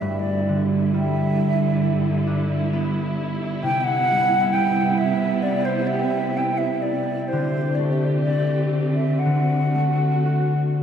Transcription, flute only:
0.00 0.21 E5 medium
0.19 0.64 D5 medium
0.90 2.21 E5 medium
3.64 3.80 G5 medium
3.80 4.54 F#5 loud
3.80 3.85 G5 medium
4.53 4.99 G5 loud
4.98 5.44 E5 medium
5.43 5.66 D5 medium
5.65 5.88 C5 medium
5.87 6.38 E5 medium
6.37 6.59 G5 medium
6.58 6.83 E5 medium
6.82 7.29 D5 medium
7.28 7.76 C5 medium
7.75 7.90 D5 medium
7.90 7.93 D5 medium
7.90 8.06 E5 medium
8.05 8.07 D5 medium
8.21 8.65 D5 medium
8.95 9.20 E5 medium
9.19 10.72 F#5 medium

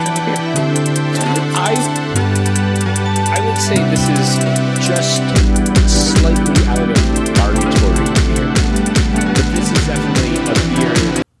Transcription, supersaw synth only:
0.00 0.54 E4 medium
0.00 0.54 B4 medium
0.00 0.54 D5 medium
0.00 0.54 F#5 medium
0.00 0.54 G5 medium
0.56 1.24 D4 medium
0.56 1.24 A4 medium
0.56 1.24 C5 medium
0.56 1.24 E5 medium
0.56 1.24 G5 medium
1.26 2.14 D4 medium
1.26 2.14 A4 medium
1.26 2.14 C5 medium
1.26 2.14 E5 medium
1.26 2.13 F#5 medium
2.16 2.83 G3 medium
2.16 2.84 G4 medium
2.16 2.83 B4 medium
2.16 2.83 F#5 medium
2.16 2.83 A5 medium
2.86 3.73 G3 medium
2.86 3.73 G4 medium
2.86 3.73 B4 medium
2.86 3.73 F#5 medium
2.86 3.73 A5 medium
3.76 4.44 C4 medium
3.76 4.44 G4 medium
3.76 4.44 B4 medium
3.76 4.44 D5 medium
3.76 4.44 E5 medium
3.76 4.44 F#5 medium
4.46 5.34 C4 medium
4.46 5.34 G4 medium
4.46 5.34 B4 medium
4.46 5.33 D5 medium
4.46 5.34 E5 medium
4.46 5.34 F#5 medium
5.36 6.03 E4 medium
5.36 6.04 B4 medium
5.36 6.04 D5 medium
5.36 6.04 F#5 medium
5.36 6.04 G5 medium
6.06 6.94 E4 medium
6.06 6.94 B4 medium
6.06 6.94 D5 medium
6.06 6.94 F#5 medium
6.06 6.94 G5 medium
6.96 7.64 D4 medium
6.96 7.64 A4 medium
6.96 7.64 C5 medium
6.96 7.64 E5 medium
6.96 7.64 G5 medium
7.66 8.54 D4 medium
7.66 8.54 A4 medium
7.66 8.54 C5 medium
7.66 8.54 E5 medium
7.66 8.54 F#5 medium
8.56 9.24 G3 medium
8.56 9.24 G4 medium
8.56 9.24 B4 medium
8.56 9.24 F#5 medium
8.56 9.24 A5 medium
9.26 10.14 G3 medium
9.26 10.14 G4 medium
9.26 10.14 B4 medium
9.26 10.14 F#5 medium
9.26 10.14 A5 medium
10.16 10.84 C4 medium
10.16 10.84 G4 medium
10.16 10.84 B4 medium
10.16 10.84 D5 medium
10.16 10.84 E5 medium
10.16 10.84 F#5 medium
10.86 11.14 C4 medium
10.86 11.14 G4 medium
10.86 11.14 B4 medium
10.86 11.14 D5 medium
10.86 11.14 E5 medium
10.86 11.14 F#5 medium
11.16 11.22 C4 medium
11.16 11.22 G4 medium
11.16 11.22 B4 medium
11.16 11.22 D5 medium
11.16 11.22 E5 medium
11.16 11.22 A5 loud

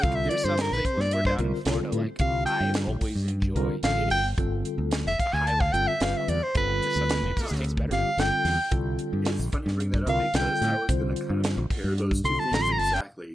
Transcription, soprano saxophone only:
0.02 0.16 F5 medium
0.15 0.31 E5 medium
0.30 0.46 D5 medium
0.44 0.62 C5 medium
0.61 0.74 A#4 medium
0.73 0.87 B4 medium
0.85 1.03 C5 medium
1.01 1.15 D5 medium
1.14 1.26 E5 medium
1.26 1.35 C5 medium
2.21 2.45 F5 medium
2.46 2.72 G5 medium
3.84 4.09 F5 medium
4.11 4.28 G5 loud
5.08 5.21 E5 medium
5.19 5.35 F5 medium
5.34 5.48 G#5 medium
5.47 5.62 A5 medium
5.61 5.74 F5 medium
5.73 5.89 G5 loud
5.88 6.04 E5 medium
6.02 6.18 F5 medium
6.17 6.31 E5 medium
6.30 6.45 D5 medium
6.43 6.56 C5 medium
6.57 7.61 B4 medium
7.93 8.22 F5 medium
8.20 8.73 G5 loud
10.09 10.37 F5 medium
10.36 10.90 G5 medium
12.25 12.41 C6 medium
12.39 12.56 A5 medium
12.54 12.63 A#5 medium
12.62 12.74 C6 medium
12.72 12.80 A#5 medium
12.79 12.95 A5 loud
12.94 13.01 G5 medium

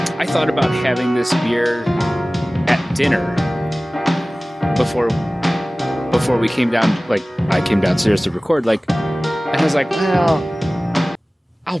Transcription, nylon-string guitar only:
0.00 0.57 G4 medium
0.63 0.94 F#4 loud
0.96 1.27 F#4 medium
1.32 1.84 D#4 medium
1.86 2.17 F4 medium
8.90 9.21 G4 medium
9.24 9.89 A#4 medium
9.91 11.15 G4 medium

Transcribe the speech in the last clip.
I thought about having this beer at dinner before before we came down like I came downstairs to record like and I was like, well, I'll